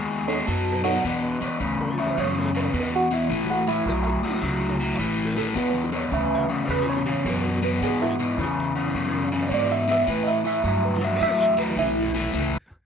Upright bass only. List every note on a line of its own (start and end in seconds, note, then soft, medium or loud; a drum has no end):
0.00 0.46 D#2 medium
0.48 1.02 F#2 medium
1.04 1.39 E2 medium
1.41 muted upright bass stroke soft
1.60 2.15 D2 medium
2.17 2.72 F#2 medium
2.73 3.28 E2 medium
3.30 3.85 A1 medium
3.86 4.21 B1 medium
4.42 4.97 C#2 medium
4.99 5.54 A1 loud
5.55 6.10 E2 medium
6.12 6.67 D2 medium
6.68 7.23 E2 medium
7.25 7.80 F#2 loud
7.82 8.36 G#2 medium
8.38 8.93 E2 medium
8.94 9.49 F#2 medium
9.50 10.05 G#2 medium
10.07 10.62 A2 medium
10.64 11.19 G2 medium
11.21 11.75 E2 medium
11.76 12.31 B1 medium
12.34 12.59 C#2 medium